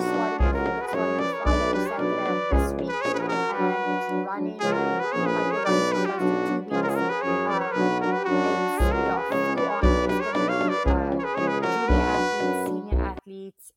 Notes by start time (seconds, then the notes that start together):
Already playing: B1
0.01 D4 F#4
0.12 F#3 D4, davul high
0.38 C#2 F3 C#4 F4 G#4, davul low
0.53 F#4 A#4, davul high
0.65 F3 C#4, davul high
0.81 F#4 G#4 B4
0.87 G#4 B4
0.92 F#2 F3 C#4 G#4 C#5, davul high
1.18 F3 C#4 D5, davul high
1.22 B4
1.33 A#4 C#5
1.45 B1 F#3 D4 D5, davul low
1.49 B4
1.60 davul high
1.73 F#3 D4 G4 B4, davul high
1.86 A#4 C#5
1.98 B1 F#3 D4 D5, davul high
2.03 B4
2.25 F#3 D4, davul high
2.51 C#2 F3 C#4 G#4, davul low
2.57 F4
2.79 F3 C#4, davul high
2.88 B4
2.93 G#4
3.02 A#1 F3 C#4 G#4 C#5, davul high
3.15 G#4 B4
3.19 F#4 A#4 B4
3.25 G#4 A#4
3.31 F3 C#4 F#4, davul high
3.54 D4 B4
3.59 F#3 F#4
3.85 F#3 D4
4.10 F#3 D4
4.36 F#3 D4
4.60 C#2 F3 C#4 G#4
4.65 F4
4.72 A#4
4.77 F#4
4.88 F3 C#4
5.00 G#4 B4
5.12 A#1 F3 C#4 C#5
5.17 G#4
5.26 B4
5.31 G#4
5.41 F3 C#4
5.51 C#5
5.57 A#4
5.65 B1 F#3 D4 D5
5.70 B4
5.92 F#3 D4 G4 B4
6.06 F4 G4
6.18 B1 F#3 D4 F#4
6.46 F#3 D4
6.71 C#2 F3 C#4 F4 G#4
6.83 F#4 A#4
6.89 F4 G#4
6.96 C#4 F#4 A#4
7.00 F3
7.09 G#4 B4
7.22 F#2 C#4 G#4 C#5
7.26 F3
7.48 F3 C#4 D5
7.53 B4
7.60 C#5
7.64 A#4
7.72 B1 B4
7.77 F#3 D4 F#4
8.01 D4 F#4 A#4
8.06 F#3
8.12 B4
8.18 G4
8.25 F#2 D4 F#4
8.29 F#3 D4
8.54 F#3 D4
8.78 C#2 F3 C#4 F4 G#4, davul low
8.92 F#4 A#4, davul high
9.05 F3 C#4, davul high
9.17 G#4 B4
9.30 C#2 F3 C#4 G#4 C#5, davul high
9.56 F3 C#4 B4 D5, davul high
9.69 A#4 C#5
9.82 B1 F#3 D4 B4 D5, davul low
9.96 davul high
10.08 F#3 D4 G4 B4, davul high
10.20 A#4 C#5
10.33 B1 F#3 D4 B4 D5, davul high
10.49 C#5 F5
10.60 F#3 D4, davul high
10.69 B4 D5
10.85 C#2 F3 C#4 G#4, davul low
10.91 F4
10.99 davul high
11.10 F3 C#4, davul high
11.19 A#4 C#5
11.24 G#4 B4
11.35 C#2 F3 C#4 G#4 C#5, davul high
11.48 G#4 B4
11.62 F3 C#4 F#4 A#4, davul high
11.88 B1 F#3 D4 F#4 B4, davul low
12.14 F#3 D4, davul high
12.39 F#2 F#3 D4, davul high
12.66 F#3 D4, davul high
12.91 B1, davul low